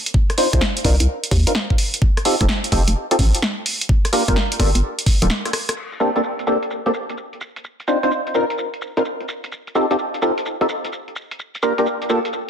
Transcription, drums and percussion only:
0.06 closed hi-hat medium
0.14 kick loud
0.30 cross-stick medium
0.30 closed hi-hat soft
0.38 open hi-hat loud
0.53 kick loud
0.53 cross-stick soft
0.53 closed hi-hat medium
0.61 snare loud
0.77 closed hi-hat medium
0.85 kick medium
0.85 open hi-hat loud
1.00 closed hi-hat medium
1.24 closed hi-hat medium
1.31 kick loud
1.31 open hi-hat loud
1.47 closed hi-hat medium
1.55 snare loud
1.70 kick medium
1.78 open hi-hat loud
1.94 closed hi-hat medium
2.02 kick loud
2.17 cross-stick medium
2.17 closed hi-hat soft
2.25 open hi-hat loud
2.41 kick loud
2.41 cross-stick medium
2.41 closed hi-hat medium
2.49 snare loud
2.64 closed hi-hat medium
2.72 kick medium
2.72 open hi-hat loud
2.88 closed hi-hat medium
3.11 closed hi-hat medium
3.19 kick loud
3.19 open hi-hat loud
3.35 closed hi-hat medium
3.42 snare loud
3.66 open hi-hat loud
3.81 closed hi-hat medium
3.89 kick loud
4.05 cross-stick medium
4.05 closed hi-hat soft
4.13 open hi-hat loud
4.28 kick loud
4.28 cross-stick medium
4.28 closed hi-hat medium
4.36 snare loud
4.52 closed hi-hat medium
4.60 kick medium
4.60 open hi-hat loud
4.75 closed hi-hat medium
4.99 closed hi-hat medium
5.06 kick loud
5.06 open hi-hat loud
5.22 closed hi-hat medium
5.30 snare loud
5.45 cross-stick medium
5.45 closed hi-hat soft
5.53 cross-stick medium
5.53 open hi-hat loud
5.69 cross-stick medium
5.69 closed hi-hat medium
5.77 crash medium
5.77 shaker soft
5.92 closed hi-hat soft
5.92 shaker soft
6.00 shaker medium
6.16 closed hi-hat medium
6.16 shaker soft
6.24 shaker soft
6.39 closed hi-hat soft
6.39 shaker soft
6.47 shaker medium
6.63 closed hi-hat medium
6.63 shaker soft
6.70 shaker soft
6.86 closed hi-hat soft
6.94 shaker medium
7.10 closed hi-hat medium
7.10 shaker soft
7.17 shaker soft
7.33 closed hi-hat soft
7.41 shaker medium
7.56 closed hi-hat medium
7.56 shaker soft
7.64 shaker soft
7.80 closed hi-hat soft
7.80 shaker soft
7.88 shaker medium
8.03 closed hi-hat medium
8.03 shaker soft
8.11 shaker soft
8.27 closed hi-hat soft
8.27 shaker soft
8.35 shaker medium
8.50 closed hi-hat medium
8.50 shaker soft
8.58 shaker soft
8.74 closed hi-hat soft
8.82 shaker medium
8.97 closed hi-hat medium
8.97 shaker soft
9.05 shaker soft
9.21 closed hi-hat soft
9.28 shaker medium
9.44 closed hi-hat medium
9.44 shaker soft
9.52 shaker soft
9.67 closed hi-hat soft
9.67 shaker soft
9.75 shaker medium
9.91 closed hi-hat medium
9.91 shaker soft
9.99 shaker soft
10.14 closed hi-hat soft
10.14 shaker soft
10.22 shaker medium
10.38 closed hi-hat medium
10.38 shaker soft
10.46 shaker soft
10.61 closed hi-hat soft
10.69 shaker medium
10.85 closed hi-hat medium
10.85 shaker soft
10.92 shaker soft
11.08 closed hi-hat soft
11.16 shaker medium
11.31 closed hi-hat medium
11.31 shaker soft
11.39 shaker soft
11.55 closed hi-hat soft
11.55 shaker soft
11.63 shaker medium
11.78 closed hi-hat medium
11.78 shaker soft
11.86 shaker soft
12.02 closed hi-hat soft
12.02 shaker soft
12.10 shaker medium
12.25 closed hi-hat medium
12.25 shaker soft
12.33 shaker soft

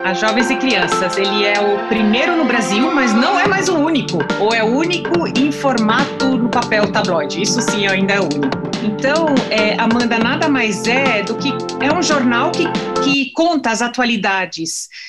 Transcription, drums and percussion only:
0.28 closed hi-hat medium
0.40 cross-stick medium
0.70 closed hi-hat medium
0.82 cross-stick medium
0.92 snare loud
1.13 closed hi-hat medium
1.25 closed hi-hat soft
1.55 closed hi-hat medium
3.45 kick loud
3.45 high conga medium
3.57 low conga medium
3.66 closed hi-hat medium
4.09 closed hi-hat medium
4.09 high conga medium
4.20 cross-stick medium
4.30 snare loud
4.51 closed hi-hat medium
4.51 high bongo medium
4.63 high conga loud
4.84 closed hi-hat soft
4.93 closed hi-hat medium
5.05 cross-stick medium
5.05 high bongo medium
5.14 kick loud
5.14 high conga loud
5.26 low conga medium
5.35 snare medium
5.35 closed hi-hat medium
5.35 high bongo medium
5.68 high bongo medium
5.78 closed hi-hat medium
5.78 high conga medium
5.89 cross-stick medium
5.99 snare loud
6.20 closed hi-hat medium
6.20 high bongo medium
6.32 high conga loud
6.53 kick loud
6.53 cross-stick medium
6.53 closed hi-hat soft
6.62 kick medium
6.62 closed hi-hat medium
6.74 high bongo medium
6.82 kick loud
6.82 high conga loud
6.94 low conga medium
7.05 closed hi-hat medium
7.47 closed hi-hat medium
7.47 high conga medium
7.58 cross-stick medium
7.68 snare loud
7.89 closed hi-hat medium
7.89 high bongo medium
8.01 high conga medium
8.22 closed hi-hat soft
8.31 closed hi-hat medium
8.43 cross-stick medium
8.43 high bongo medium
8.52 kick loud
8.52 high conga medium
8.65 low conga medium
8.73 snare medium
8.73 closed hi-hat medium
8.73 high bongo medium
9.07 high bongo medium
9.16 closed hi-hat medium
9.16 high conga medium
9.27 cross-stick medium
9.37 snare loud
9.58 closed hi-hat medium
9.58 high bongo medium
9.69 high conga medium
9.91 kick loud
9.91 cross-stick medium
9.91 closed hi-hat soft
10.00 kick medium
10.00 closed hi-hat medium
10.11 high bongo medium
10.21 kick loud
10.21 high conga loud
10.33 low conga medium
10.42 closed hi-hat medium
10.85 closed hi-hat medium
10.85 high conga medium
10.96 cross-stick soft
11.06 snare loud
11.27 closed hi-hat medium
11.27 high bongo soft
11.39 high conga loud
11.60 closed hi-hat soft
11.69 closed hi-hat medium
11.80 cross-stick medium
11.80 high bongo medium
11.90 kick loud
11.90 high conga medium
12.03 low conga medium
12.11 snare medium
12.11 closed hi-hat medium
12.11 high bongo medium
12.44 high bongo medium
12.54 closed hi-hat medium
12.54 high conga medium
12.65 cross-stick medium
12.75 snare loud
12.95 closed hi-hat medium
12.95 high bongo soft
13.08 high conga medium

